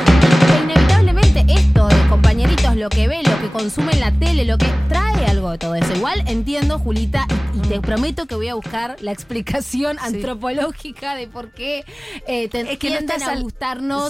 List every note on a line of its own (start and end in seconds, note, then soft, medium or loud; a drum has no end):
0.06 0.20 C#2 loud
0.06 snare loud
0.06 closed hi-hat medium
0.21 snare medium
0.21 closed hi-hat medium
0.31 snare medium
0.31 closed hi-hat medium
0.40 snare medium
0.40 closed hi-hat medium
0.48 snare medium
0.48 closed hi-hat medium
0.75 0.87 C#2 medium
0.75 snare medium
0.89 1.06 F#2 medium
0.89 closed hi-hat medium
1.08 1.21 G#1 medium
1.23 1.72 C#2 loud
1.23 kick loud
1.23 closed hi-hat medium
1.56 closed hi-hat medium
1.76 2.26 C#2 loud
1.76 kick medium
1.90 snare loud
1.90 closed hi-hat medium
2.24 2.54 B1 medium
2.24 kick medium
2.24 closed hi-hat medium
2.45 snare soft
2.58 2.74 B1 loud
2.58 closed hi-hat medium
2.91 3.08 C#2 medium
2.91 closed hi-hat medium
3.25 snare loud
3.25 closed hi-hat medium
3.59 closed hi-hat medium
3.79 snare soft
3.92 4.41 C#2 loud
3.92 kick loud
3.92 closed hi-hat medium
4.26 closed hi-hat medium
4.46 4.96 C#2 medium
4.60 snare loud
4.60 closed hi-hat medium
4.94 5.24 B1 loud
4.94 closed hi-hat medium
5.15 snare soft
5.27 kick loud
5.27 closed hi-hat medium
5.61 closed hi-hat medium
5.81 snare loud
5.95 closed hi-hat medium
6.15 6.27 C#2 loud
6.29 6.45 G#1 medium
6.29 closed hi-hat medium
6.62 7.11 C#2 medium
6.62 kick loud
6.62 closed hi-hat medium
6.96 closed hi-hat medium
7.15 7.65 C#2 medium
7.15 kick medium
7.29 snare loud
7.29 closed hi-hat medium
7.63 7.93 B1 loud
7.63 kick medium
7.63 closed hi-hat medium
7.84 snare soft
7.97 8.13 B1 medium
7.97 closed hi-hat medium
8.31 8.47 E2 medium
8.31 closed hi-hat medium
8.64 snare loud
8.64 closed hi-hat medium
8.98 closed hi-hat medium
9.18 snare soft
9.31 9.81 C#2 loud
9.31 kick loud
9.31 closed hi-hat medium
9.66 closed hi-hat medium
9.85 10.35 C#2 medium
9.99 snare loud
9.99 closed hi-hat medium
10.33 10.63 B1 medium
10.33 closed hi-hat medium
10.53 snare soft
10.66 kick loud
10.66 closed hi-hat medium
11.00 snare medium
11.00 closed hi-hat medium
11.19 11.98 G#1 loud
11.34 closed hi-hat medium
11.53 snare medium
11.53 closed hi-hat medium
11.86 closed hi-hat medium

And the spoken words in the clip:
Y e inevitablemente esto de compañeritos, lo que ve, lo que consume en la tele, lo que trae algo de todo eso. Igual entiendo, Julita, y, y te prometo que voy a buscar la explicación Mm. Sí. antropológica de por qué eh, te Es que no tienden estás a gustarnos